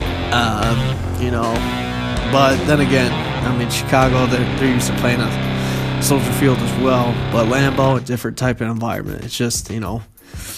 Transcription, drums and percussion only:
0.00 kick loud
0.63 kick loud
0.63 open hi-hat medium
1.42 snare soft
1.56 kick loud
1.56 open hi-hat medium
2.17 kick loud
2.50 snare medium
3.10 high tom medium
3.26 high tom medium
3.42 mid tom medium
4.02 kick loud
4.02 crash medium

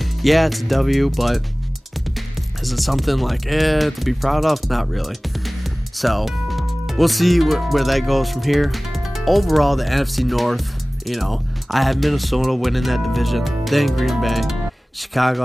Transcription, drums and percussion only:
0.01 kick loud
0.11 closed hi-hat medium
0.32 kick medium
0.32 closed hi-hat medium
0.52 snare loud
0.52 clap loud
0.52 closed hi-hat medium
0.73 kick medium
0.73 closed hi-hat medium
0.93 closed hi-hat medium
1.14 closed hi-hat soft
1.21 closed hi-hat medium
1.27 closed hi-hat medium
1.34 closed hi-hat medium
1.76 closed hi-hat medium
1.86 closed hi-hat soft
1.96 kick medium
1.96 closed hi-hat medium
2.06 kick loud
2.17 snare loud
2.17 clap loud
2.17 closed hi-hat medium
2.37 kick medium
2.37 closed hi-hat medium
2.58 closed hi-hat medium
2.78 kick medium
2.78 closed hi-hat soft
2.78 open hi-hat medium
2.85 closed hi-hat medium
2.92 closed hi-hat medium
2.99 kick loud
2.99 closed hi-hat medium
3.30 kick loud
3.40 closed hi-hat medium
3.60 kick medium
3.60 closed hi-hat medium
3.81 snare loud
3.81 clap loud
3.81 closed hi-hat medium
4.01 kick medium
4.01 closed hi-hat medium
4.22 closed hi-hat medium
4.43 closed hi-hat soft
4.49 closed hi-hat medium
4.56 closed hi-hat medium
4.63 closed hi-hat medium
5.04 closed hi-hat medium
5.14 closed hi-hat soft
5.25 kick medium
5.25 open hi-hat medium
5.35 kick loud
5.45 snare loud
5.45 clap loud
5.45 closed hi-hat medium
5.66 kick medium
5.66 closed hi-hat medium
5.86 closed hi-hat medium
6.07 kick medium
6.07 closed hi-hat medium
6.28 kick loud
6.28 closed hi-hat medium
6.58 kick loud
6.69 closed hi-hat medium
6.89 kick medium
6.89 closed hi-hat medium
7.10 snare loud
7.10 clap loud
7.10 closed hi-hat medium
7.30 kick medium
7.30 closed hi-hat medium
7.51 closed hi-hat medium
7.71 closed hi-hat soft
7.78 closed hi-hat medium
7.85 closed hi-hat medium
7.92 closed hi-hat medium
8.33 closed hi-hat medium
8.43 closed hi-hat soft
8.54 kick medium
8.54 closed hi-hat medium
8.64 kick loud
8.74 snare loud
8.74 clap loud
8.74 closed hi-hat loud
8.95 kick medium
8.95 closed hi-hat medium
9.15 closed hi-hat medium
9.36 kick medium
9.36 closed hi-hat soft
9.36 open hi-hat medium
9.43 closed hi-hat medium
9.49 closed hi-hat medium
9.56 kick loud
9.56 closed hi-hat medium
9.87 kick loud
9.97 closed hi-hat medium
10.18 kick medium
10.18 closed hi-hat medium
10.38 snare loud
10.38 clap loud
10.38 closed hi-hat loud
10.59 kick medium
10.59 closed hi-hat medium
10.80 closed hi-hat medium
11.00 closed hi-hat soft
11.07 closed hi-hat medium
11.14 closed hi-hat medium
11.21 closed hi-hat medium
11.62 closed hi-hat medium
11.72 closed hi-hat soft
11.82 kick medium
11.82 open hi-hat medium
11.93 kick loud
12.03 snare loud
12.03 clap loud
12.03 closed hi-hat medium
12.23 kick medium
12.23 closed hi-hat medium
12.44 closed hi-hat medium
12.64 kick medium
12.64 closed hi-hat medium
12.85 kick loud
12.85 closed hi-hat medium
13.16 kick loud
13.26 closed hi-hat medium
13.47 kick medium
13.47 closed hi-hat medium
13.67 snare loud
13.67 clap loud
13.67 closed hi-hat loud
13.88 kick medium
13.88 closed hi-hat medium
14.08 closed hi-hat medium
14.29 closed hi-hat soft
14.36 closed hi-hat medium
14.43 closed hi-hat medium
14.49 closed hi-hat medium

